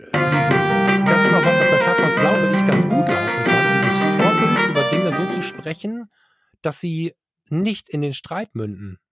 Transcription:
0.14 G1 F3 F4 F5, high bongo, high conga, high timbale
0.32 A#3 A#4 A#5, high conga, high timbale
0.51 G4, high bongo, high conga, high timbale, low timbale
0.69 C2 A#3 A#4 A#5, high conga
0.88 G3 G4 G5, high bongo, high conga, low conga, high timbale
1.06 D#3 D#4 A#4 D#5, high conga, low conga, high timbale
1.24 D#2, high bongo, low bongo, high conga, high timbale, low timbale
1.43 G3 G4 C5 G5, high conga, high timbale
1.61 high bongo, high conga, high timbale
1.80 A#3 A#4 A#5, high bongo, high conga
1.98 high bongo, high conga, high timbale, low timbale
2.17 C2 D#4 C5 D#5 D#6, high timbale
2.35 high bongo, high conga
2.53 G3 G4 G5, high bongo, high conga, high timbale
2.72 G1, high bongo, low bongo, high conga, high timbale, low timbale
2.90 F3 F4 F5, high bongo, high conga
3.08 F3 F4 F5, high bongo, high conga, high timbale
3.27 A#3 A#4 A#5, high conga, high timbale
3.46 G4, high bongo, high conga, high timbale, low timbale
3.64 C2 A#3 A#4 A#5, high conga
3.82 G3 G4 G5, high bongo, high conga, low conga, high timbale
4.00 D#3 D#4 D#5, high conga, high timbale
4.19 D#2 A4, high bongo, low bongo, high conga, high timbale, low timbale
4.37 G3 G4 G5, high conga, high timbale
4.56 A#4, high bongo, high conga, high timbale
4.74 A#3 A#4 D5 A#5, high bongo, high conga
4.93 high bongo, high conga, high timbale, low timbale
5.11 C2 D#4 G4 D#5 D#6, high timbale
5.29 high bongo, low timbale
5.48 G3 G4 G5, high conga
5.54 low bongo
5.66 C2, high conga, low timbale
5.85 D#3 D#4 D#5, high conga, low timbale
5.91 low bongo

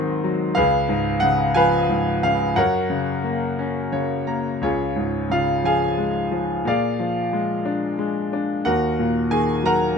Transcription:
Already playing: G#2 D#3 F#3 C4 D#5 F#5 C6
0.24 F#3
0.55 C#2 G#4 B4 F5
0.89 G#2
1.20 C#3 F#5
1.54 F3 B4 F5 G#5
1.89 G#2
2.23 C#3 F5
2.56 F#2 A#4 C#5 F#5
2.90 C#3
3.24 A#3
3.59 C#4
3.92 C#3 C#5
4.27 A#3 A#5
4.61 C#2 C#4 F4 G#4 C#5
4.96 G#2
5.30 C#3 F4 F5
5.64 F3 G#4 F5 G#5
5.98 G#3
6.32 F3
6.65 A#2 F4 G#4 D5 F5
7.00 F3
7.33 G#3
7.65 D4
7.99 G#3
8.33 D4
8.65 D#2 F#4 A#4 F#5
8.99 A#2
9.30 D#3 G#4 G#5
9.63 F#3 A#4 F#5 A#5

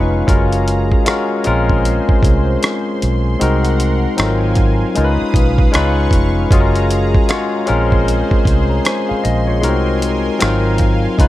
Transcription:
Already playing: F1 G#3 C#4 D#4 F4 B4 F5 C#6
0.27 F#1 G#3 C#4 F4 F#4 G#4 A#4 A#5, kick, closed hi-hat
0.53 closed hi-hat
0.68 closed hi-hat
0.92 kick
1.05 G#3 C#4 F4 F#4 A#4, cross-stick, closed hi-hat
1.44 A#1 G#3 C4 C#4 F4 A#4 C5 C6, closed hi-hat
1.70 kick
1.85 closed hi-hat
2.09 muted fingered electric bass stroke, kick
2.23 C2, kick, closed hi-hat
2.63 cross-stick, closed hi-hat
3.02 B1, closed hi-hat
3.39 C2 G#3 C4 D#4 F#4 A#4 F#5, closed hi-hat
3.65 closed hi-hat
3.80 closed hi-hat
4.16 G#1 F#3 C4 D#4 F4 A4 F5 G#5, cross-stick, closed hi-hat
4.26 A#4
4.55 kick, closed hi-hat
4.94 C#2 G#3 C#4 D#4 F4 A#4 B4 D#6, closed hi-hat
5.04 B4
5.34 B1, kick, closed hi-hat
5.58 kick
5.72 C#2 G#3 C#4 D#4 F4 B4 C#6, cross-stick, closed hi-hat
6.11 F1, kick, closed hi-hat
6.50 F#1 G#3 C#4 F4 F#4 G#4 A#5, kick, closed hi-hat
6.60 A#4
6.75 closed hi-hat
6.91 closed hi-hat
7.15 kick
7.28 G#3 C#4 F4 F#4 C#5, cross-stick, closed hi-hat
7.66 A#1 G#3 C4 C#4 F4 G#4 A#4 C5 C6, closed hi-hat
7.92 kick
8.08 closed hi-hat
8.31 muted fingered electric bass stroke, kick
8.45 C2, kick, closed hi-hat
8.70 C#5 A#5
8.85 C5 G#5, cross-stick, closed hi-hat
9.09 G#4 F5, muted fingered electric bass stroke
9.24 A#1 D#5, closed hi-hat
9.47 F4 C#5
9.61 C2 G#3 B3 D#4 F#4 A#4 G#5, closed hi-hat
9.69 C4
10.02 closed hi-hat
10.39 G#1 F#3 C4 D#4 F4 A#4 F5, cross-stick, closed hi-hat
10.78 kick, closed hi-hat
11.17 C#2 G#3 C#4 D#4 F4 B4 D#6, kick, closed hi-hat

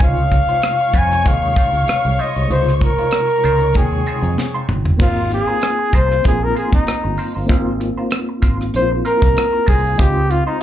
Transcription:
0.00 C#2 C3 G#3 D#4 F4 C5 C#5 F5 C#6, kick, closed hi-hat
0.17 closed hi-hat
0.32 muted clean electric guitar stroke, kick, closed hi-hat
0.49 D#4 F4 C5, closed hi-hat
0.62 muted clean electric guitar stroke, cross-stick, closed hi-hat
0.80 muted clean electric guitar stroke
0.94 F2 D#4 F4 C5, kick, closed hi-hat
0.98 G#5
1.11 muted clean electric guitar stroke, cross-stick, closed hi-hat
1.23 D#2 C3 G#3 D#4 F4 G#4 C5, kick, closed hi-hat
1.28 F5
1.42 muted clean electric guitar stroke, closed hi-hat
1.56 D#4 F4 C5, kick, closed hi-hat
1.73 C#2, muted clean electric guitar stroke, closed hi-hat
1.88 muted clean electric guitar stroke, muted fingered electric bass stroke, cross-stick, closed hi-hat
2.05 C2, muted clean electric guitar stroke, closed hi-hat
2.19 D#4 F4 C5 D#5, closed hi-hat
2.36 C2 D#4 F4 C5, closed hi-hat
2.48 C#2 C3 G#3 D#4 F4 C5, closed hi-hat
2.68 cross-stick, closed hi-hat
2.76 C5
2.81 A#4, muted clean electric guitar stroke, kick, closed hi-hat
2.98 D#4 F4 C5, muted fingered electric bass stroke, closed hi-hat
3.11 muted clean electric guitar stroke, cross-stick, closed hi-hat
3.30 muted clean electric guitar stroke, closed hi-hat
3.44 C#2 D#4 F4 C5, closed hi-hat
3.61 muted clean electric guitar stroke, closed hi-hat
3.73 D#2 C3 G#3 D#4 G5, muted clean electric guitar stroke, kick, closed hi-hat
3.77 G#4
3.93 muted clean electric guitar stroke
4.06 D#4 F4 C5, closed hi-hat
4.22 F2, muted clean electric guitar stroke, closed hi-hat
4.38 muted clean electric guitar stroke, snare
4.54 D#4 F4 C5
4.68 G1, muted clean electric guitar stroke, mid tom
4.85 muted clean electric guitar stroke, floor tom
4.97 G#1 A#3 C4 D#4 F4 A#4 C5, kick, crash
5.02 F4
5.31 G#4, muted clean electric guitar stroke, closed hi-hat
5.47 F4 A#4 C5
5.62 cross-stick, closed hi-hat
5.79 muted clean electric guitar stroke
5.93 C2 F4 A#4 C5, kick, closed hi-hat
6.10 muted clean electric guitar stroke, cross-stick
6.22 A#1 A#3 C4 D#4 F4 A#4 C5, kick, closed hi-hat
6.27 G#4
6.42 A#4, muted clean electric guitar stroke
6.55 F4 G#4 A#4 C5, closed hi-hat
6.72 G#1 D#4, muted clean electric guitar stroke, kick
6.87 muted clean electric guitar stroke, muted fingered electric bass stroke, cross-stick, closed hi-hat
7.04 G1, muted clean electric guitar stroke
7.17 F4 A#4 C5, open hi-hat
7.35 G1 F4 A#4 C5
7.46 G#1 A#3 C4 D#4 F4 A#4, kick, closed hi-hat
7.50 C5
7.80 muted clean electric guitar stroke, closed hi-hat
7.98 F4 A#4 C5
8.11 cross-stick, closed hi-hat
8.29 muted clean electric guitar stroke
8.42 G#1 F4 A#4 C5, kick, closed hi-hat
8.60 muted clean electric guitar stroke, cross-stick
8.72 A#1 A#3 C4 D#4 E4, muted clean electric guitar stroke, closed hi-hat
8.76 C5
8.82 F4
8.91 muted clean electric guitar stroke
9.05 F4 A#4 C5, closed hi-hat
9.22 C2, muted clean electric guitar stroke, kick
9.36 muted clean electric guitar stroke, cross-stick, closed hi-hat
9.53 muted clean electric guitar stroke
9.66 C2 F4 G#4 A#4 C5, kick, open hi-hat
9.84 muted clean electric guitar stroke
9.97 C#2 G#3 C4 D#4 F4 G4 C5, kick, closed hi-hat
10.30 F4, muted clean electric guitar stroke, closed hi-hat
10.47 D#4 F4 C5

